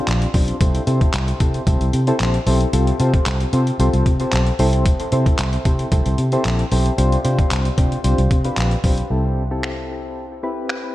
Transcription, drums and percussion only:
0.08 clap, closed hi-hat
0.22 closed hi-hat
0.34 kick, open hi-hat
0.48 closed hi-hat
0.61 kick, closed hi-hat
0.75 closed hi-hat
0.87 closed hi-hat
1.01 kick, closed hi-hat
1.13 clap, closed hi-hat
1.28 closed hi-hat
1.40 kick, closed hi-hat
1.54 closed hi-hat
1.67 kick, closed hi-hat
1.81 closed hi-hat
1.93 closed hi-hat
2.07 closed hi-hat
2.20 clap, closed hi-hat
2.34 closed hi-hat
2.47 open hi-hat
2.61 closed hi-hat
2.73 closed hi-hat
2.87 closed hi-hat
3.00 closed hi-hat
3.14 kick, closed hi-hat
3.26 clap, closed hi-hat
3.40 closed hi-hat
3.53 closed hi-hat
3.67 closed hi-hat
3.80 closed hi-hat
3.94 closed hi-hat
4.06 kick, closed hi-hat
4.20 closed hi-hat
4.32 clap, closed hi-hat
4.47 closed hi-hat
4.59 open hi-hat
4.73 closed hi-hat
4.86 kick, closed hi-hat
5.00 closed hi-hat
5.12 closed hi-hat
5.26 kick, closed hi-hat
5.39 clap, closed hi-hat
5.53 closed hi-hat
5.65 kick, closed hi-hat
5.79 closed hi-hat
5.92 kick, closed hi-hat
6.06 closed hi-hat
6.18 closed hi-hat
6.32 closed hi-hat
6.45 clap, closed hi-hat
6.59 closed hi-hat
6.72 open hi-hat
6.86 closed hi-hat
6.98 closed hi-hat
7.12 closed hi-hat
7.25 closed hi-hat
7.39 kick, closed hi-hat
7.51 clap, closed hi-hat
7.65 closed hi-hat
7.78 kick, closed hi-hat
7.92 closed hi-hat
8.04 closed hi-hat
8.18 closed hi-hat
8.31 kick, closed hi-hat
8.45 closed hi-hat
8.57 clap, closed hi-hat
8.71 closed hi-hat
8.84 kick, open hi-hat
8.98 closed hi-hat
9.63 finger snap
10.69 finger snap

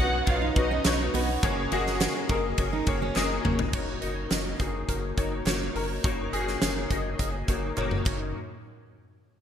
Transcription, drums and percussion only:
0.27 kick, ride
0.56 kick, ride
0.85 snare, clap, ride
1.15 open hi-hat, ride
1.43 kick, hi-hat pedal, ride
1.72 ride
1.87 snare
2.01 snare, clap, ride
2.29 kick, ride
2.58 kick, ride
2.87 kick, ride
3.16 snare, clap
3.45 mid tom
3.59 floor tom
3.73 kick, crash
4.02 closed hi-hat
4.31 snare, clap, closed hi-hat
4.59 kick, closed hi-hat
4.89 kick, closed hi-hat
5.17 kick, closed hi-hat
5.46 snare, clap, closed hi-hat
5.75 open hi-hat
6.04 kick, closed hi-hat
6.33 closed hi-hat
6.48 snare
6.62 snare, clap, closed hi-hat
6.90 kick, closed hi-hat
7.19 kick, closed hi-hat
7.48 kick, closed hi-hat
7.77 clap, high tom
7.91 mid tom
8.06 kick, clap, crash

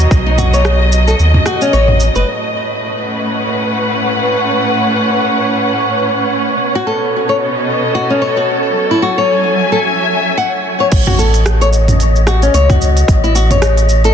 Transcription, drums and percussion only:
0.11 kick, cabasa
0.38 mid tom, cabasa
0.54 cabasa
0.65 cross-stick, cabasa
0.92 cabasa
1.08 cabasa
1.19 cabasa
1.34 mid tom
1.46 cross-stick, cabasa
1.61 cabasa
1.73 cabasa
1.88 mid tom
2.00 cabasa
2.15 cabasa
10.92 kick, open hi-hat, crash, cabasa
11.07 mid tom, cabasa
11.19 cabasa
11.34 open hi-hat, cabasa
11.46 cross-stick, open hi-hat, cabasa
11.61 open hi-hat, cabasa
11.73 cabasa
11.88 mid tom, open hi-hat, cabasa
12.00 open hi-hat, cabasa
12.16 cabasa
12.27 cross-stick, cabasa
12.42 open hi-hat, cabasa
12.54 open hi-hat, cabasa
12.70 kick, mid tom, open hi-hat, cabasa
12.82 cabasa
12.97 open hi-hat, cabasa
13.08 kick, open hi-hat, cabasa
13.24 cabasa
13.36 cabasa
13.51 mid tom, open hi-hat, cabasa
13.62 cross-stick, open hi-hat, cabasa
13.78 open hi-hat, cabasa
13.89 cabasa
14.04 open hi-hat, cabasa

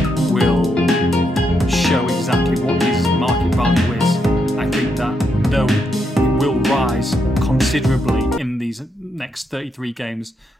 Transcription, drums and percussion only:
0.04 closed hi-hat
0.17 open hi-hat
0.28 closed hi-hat
0.41 kick, closed hi-hat
0.64 closed hi-hat
0.88 snare, closed hi-hat
1.13 closed hi-hat
1.36 kick, closed hi-hat
1.60 kick, closed hi-hat
1.84 snare, closed hi-hat
2.09 open hi-hat
2.32 kick, closed hi-hat
2.56 closed hi-hat
2.80 snare, closed hi-hat
3.05 closed hi-hat
3.28 kick, closed hi-hat
3.52 kick, closed hi-hat
3.76 snare, closed hi-hat
4.01 open hi-hat
4.24 kick, closed hi-hat
4.48 closed hi-hat
4.72 snare, closed hi-hat
4.97 closed hi-hat
5.20 kick, closed hi-hat
5.45 kick, closed hi-hat
5.69 snare, closed hi-hat
5.93 open hi-hat
6.17 kick, closed hi-hat
6.41 closed hi-hat
6.65 snare, closed hi-hat
6.89 closed hi-hat
7.12 kick, closed hi-hat
7.37 kick, closed hi-hat
7.60 snare, closed hi-hat
7.84 kick, open hi-hat
8.08 kick, closed hi-hat
8.21 closed hi-hat
8.32 closed hi-hat

